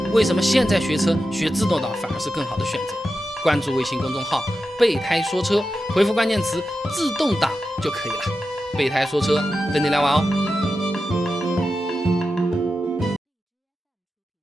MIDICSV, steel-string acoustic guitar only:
0, 0, Header, 1, 2, 480
1, 0, Start_track
1, 0, Tempo, 315789
1, 2479, Time_signature, 12, 3, 24, 8
1, 20008, End_track
2, 0, Start_track
2, 0, Title_t, "Steel-string acoustic guitar"
2, 0, Program_c, 0, 25
2, 63, Note_on_c, 0, 55, 57
2, 85, Note_on_c, 0, 60, 58
2, 93, Note_on_c, 0, 64, 57
2, 113, Note_on_c, 0, 67, 65
2, 295, Note_off_c, 0, 67, 0
2, 307, Note_off_c, 0, 64, 0
2, 310, Note_off_c, 0, 60, 0
2, 311, Note_off_c, 0, 55, 0
2, 313, Note_on_c, 0, 67, 75
2, 325, Note_on_c, 0, 64, 69
2, 328, Note_on_c, 0, 60, 71
2, 334, Note_on_c, 0, 55, 68
2, 344, Note_on_c, 0, 48, 62
2, 785, Note_off_c, 0, 67, 0
2, 791, Note_on_c, 0, 67, 53
2, 812, Note_off_c, 0, 48, 0
2, 818, Note_off_c, 0, 64, 0
2, 824, Note_on_c, 0, 64, 47
2, 827, Note_off_c, 0, 60, 0
2, 833, Note_on_c, 0, 60, 46
2, 1029, Note_on_c, 0, 48, 85
2, 1032, Note_off_c, 0, 60, 0
2, 1032, Note_off_c, 0, 64, 0
2, 1035, Note_off_c, 0, 55, 0
2, 1035, Note_off_c, 0, 67, 0
2, 1041, Note_on_c, 0, 55, 95
2, 1050, Note_on_c, 0, 60, 87
2, 1050, Note_on_c, 0, 64, 95
2, 1059, Note_on_c, 0, 67, 97
2, 1509, Note_off_c, 0, 55, 0
2, 1514, Note_off_c, 0, 48, 0
2, 1515, Note_on_c, 0, 55, 61
2, 1528, Note_off_c, 0, 60, 0
2, 1534, Note_on_c, 0, 60, 67
2, 1547, Note_off_c, 0, 64, 0
2, 1553, Note_on_c, 0, 64, 69
2, 1565, Note_off_c, 0, 67, 0
2, 1571, Note_on_c, 0, 67, 69
2, 1726, Note_off_c, 0, 67, 0
2, 1733, Note_off_c, 0, 64, 0
2, 1740, Note_off_c, 0, 55, 0
2, 1743, Note_off_c, 0, 60, 0
2, 1744, Note_on_c, 0, 67, 74
2, 1751, Note_on_c, 0, 64, 74
2, 1758, Note_on_c, 0, 55, 62
2, 1761, Note_on_c, 0, 60, 71
2, 1770, Note_on_c, 0, 48, 61
2, 2228, Note_off_c, 0, 67, 0
2, 2234, Note_on_c, 0, 67, 57
2, 2245, Note_off_c, 0, 48, 0
2, 2254, Note_off_c, 0, 64, 0
2, 2260, Note_on_c, 0, 64, 54
2, 2264, Note_off_c, 0, 60, 0
2, 2270, Note_on_c, 0, 60, 42
2, 2477, Note_off_c, 0, 67, 0
2, 2490, Note_off_c, 0, 64, 0
2, 2495, Note_off_c, 0, 60, 0
2, 3255, Note_off_c, 0, 55, 0
2, 13996, Note_on_c, 0, 43, 70
2, 14003, Note_on_c, 0, 50, 77
2, 14008, Note_on_c, 0, 55, 80
2, 14012, Note_on_c, 0, 59, 71
2, 14013, Note_on_c, 0, 62, 73
2, 14023, Note_on_c, 0, 69, 78
2, 14439, Note_off_c, 0, 55, 0
2, 14454, Note_off_c, 0, 59, 0
2, 14457, Note_on_c, 0, 55, 58
2, 14471, Note_off_c, 0, 62, 0
2, 14472, Note_on_c, 0, 59, 56
2, 14478, Note_off_c, 0, 43, 0
2, 14482, Note_off_c, 0, 50, 0
2, 14489, Note_off_c, 0, 69, 0
2, 14489, Note_on_c, 0, 62, 68
2, 14495, Note_on_c, 0, 69, 60
2, 14679, Note_off_c, 0, 69, 0
2, 14695, Note_off_c, 0, 62, 0
2, 14698, Note_on_c, 0, 69, 71
2, 14701, Note_off_c, 0, 59, 0
2, 14702, Note_off_c, 0, 55, 0
2, 14713, Note_on_c, 0, 62, 61
2, 14720, Note_on_c, 0, 55, 62
2, 14720, Note_on_c, 0, 59, 63
2, 14725, Note_on_c, 0, 43, 55
2, 14734, Note_on_c, 0, 50, 62
2, 15163, Note_off_c, 0, 69, 0
2, 15169, Note_on_c, 0, 69, 51
2, 15176, Note_off_c, 0, 62, 0
2, 15184, Note_off_c, 0, 59, 0
2, 15194, Note_on_c, 0, 62, 44
2, 15200, Note_off_c, 0, 55, 0
2, 15202, Note_off_c, 0, 43, 0
2, 15203, Note_on_c, 0, 59, 41
2, 15207, Note_off_c, 0, 50, 0
2, 15225, Note_on_c, 0, 55, 42
2, 15420, Note_off_c, 0, 55, 0
2, 15422, Note_off_c, 0, 59, 0
2, 15424, Note_off_c, 0, 69, 0
2, 15424, Note_on_c, 0, 43, 75
2, 15429, Note_off_c, 0, 62, 0
2, 15433, Note_on_c, 0, 50, 74
2, 15438, Note_on_c, 0, 55, 82
2, 15440, Note_on_c, 0, 59, 74
2, 15447, Note_on_c, 0, 62, 78
2, 15459, Note_on_c, 0, 69, 77
2, 15881, Note_off_c, 0, 55, 0
2, 15899, Note_on_c, 0, 55, 59
2, 15905, Note_off_c, 0, 59, 0
2, 15912, Note_off_c, 0, 43, 0
2, 15916, Note_off_c, 0, 50, 0
2, 15918, Note_off_c, 0, 62, 0
2, 15923, Note_on_c, 0, 59, 63
2, 15936, Note_on_c, 0, 62, 60
2, 15939, Note_off_c, 0, 69, 0
2, 15945, Note_on_c, 0, 69, 59
2, 16130, Note_off_c, 0, 69, 0
2, 16134, Note_off_c, 0, 62, 0
2, 16143, Note_off_c, 0, 59, 0
2, 16149, Note_off_c, 0, 55, 0
2, 16149, Note_on_c, 0, 69, 63
2, 16152, Note_on_c, 0, 62, 64
2, 16161, Note_on_c, 0, 59, 62
2, 16168, Note_on_c, 0, 55, 57
2, 16169, Note_on_c, 0, 50, 55
2, 16175, Note_on_c, 0, 43, 53
2, 16619, Note_off_c, 0, 69, 0
2, 16625, Note_off_c, 0, 62, 0
2, 16625, Note_on_c, 0, 69, 50
2, 16640, Note_off_c, 0, 59, 0
2, 16643, Note_off_c, 0, 55, 0
2, 16643, Note_on_c, 0, 62, 48
2, 16644, Note_off_c, 0, 50, 0
2, 16647, Note_off_c, 0, 43, 0
2, 16658, Note_on_c, 0, 59, 47
2, 16666, Note_on_c, 0, 55, 38
2, 16849, Note_off_c, 0, 55, 0
2, 16854, Note_off_c, 0, 59, 0
2, 16855, Note_on_c, 0, 53, 71
2, 16860, Note_on_c, 0, 60, 72
2, 16863, Note_off_c, 0, 69, 0
2, 16867, Note_off_c, 0, 62, 0
2, 16873, Note_on_c, 0, 65, 76
2, 16882, Note_on_c, 0, 69, 80
2, 17319, Note_off_c, 0, 53, 0
2, 17337, Note_off_c, 0, 60, 0
2, 17337, Note_on_c, 0, 53, 61
2, 17345, Note_off_c, 0, 65, 0
2, 17356, Note_on_c, 0, 60, 63
2, 17363, Note_on_c, 0, 65, 59
2, 17365, Note_off_c, 0, 69, 0
2, 17371, Note_on_c, 0, 69, 63
2, 17555, Note_off_c, 0, 69, 0
2, 17566, Note_off_c, 0, 65, 0
2, 17573, Note_on_c, 0, 69, 66
2, 17579, Note_off_c, 0, 60, 0
2, 17584, Note_on_c, 0, 65, 59
2, 17588, Note_off_c, 0, 53, 0
2, 17597, Note_on_c, 0, 60, 62
2, 17603, Note_on_c, 0, 53, 55
2, 18065, Note_off_c, 0, 69, 0
2, 18071, Note_off_c, 0, 65, 0
2, 18071, Note_on_c, 0, 69, 51
2, 18078, Note_off_c, 0, 60, 0
2, 18081, Note_off_c, 0, 53, 0
2, 18091, Note_on_c, 0, 65, 44
2, 18117, Note_on_c, 0, 60, 45
2, 18286, Note_off_c, 0, 60, 0
2, 18300, Note_on_c, 0, 53, 82
2, 18303, Note_off_c, 0, 65, 0
2, 18304, Note_on_c, 0, 60, 84
2, 18310, Note_off_c, 0, 69, 0
2, 18321, Note_on_c, 0, 65, 87
2, 18328, Note_on_c, 0, 69, 95
2, 18775, Note_off_c, 0, 53, 0
2, 18785, Note_off_c, 0, 60, 0
2, 18793, Note_on_c, 0, 53, 65
2, 18800, Note_off_c, 0, 65, 0
2, 18803, Note_on_c, 0, 60, 67
2, 18815, Note_on_c, 0, 65, 76
2, 18828, Note_off_c, 0, 69, 0
2, 18834, Note_on_c, 0, 69, 67
2, 19005, Note_off_c, 0, 69, 0
2, 19012, Note_off_c, 0, 65, 0
2, 19024, Note_on_c, 0, 69, 73
2, 19029, Note_off_c, 0, 60, 0
2, 19030, Note_off_c, 0, 53, 0
2, 19030, Note_on_c, 0, 65, 68
2, 19047, Note_on_c, 0, 60, 62
2, 19048, Note_on_c, 0, 53, 64
2, 19501, Note_off_c, 0, 69, 0
2, 19508, Note_on_c, 0, 69, 54
2, 19510, Note_off_c, 0, 65, 0
2, 19523, Note_off_c, 0, 53, 0
2, 19523, Note_off_c, 0, 60, 0
2, 19529, Note_on_c, 0, 65, 52
2, 19555, Note_on_c, 0, 60, 47
2, 19740, Note_on_c, 0, 50, 71
2, 19741, Note_on_c, 0, 43, 76
2, 19750, Note_on_c, 0, 57, 76
2, 19753, Note_off_c, 0, 65, 0
2, 19753, Note_off_c, 0, 69, 0
2, 19755, Note_off_c, 0, 60, 0
2, 19759, Note_on_c, 0, 62, 82
2, 19761, Note_on_c, 0, 59, 80
2, 19772, Note_on_c, 0, 67, 80
2, 20008, Note_off_c, 0, 43, 0
2, 20008, Note_off_c, 0, 50, 0
2, 20008, Note_off_c, 0, 57, 0
2, 20008, Note_off_c, 0, 59, 0
2, 20008, Note_off_c, 0, 62, 0
2, 20008, Note_off_c, 0, 67, 0
2, 20008, End_track
0, 0, End_of_file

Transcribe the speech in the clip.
为什么现在学车学自动挡反而是更好的选择？关注微信公众号“备胎说车”，回复关键词“自动挡”就可以了。备胎说车，等你来玩哦。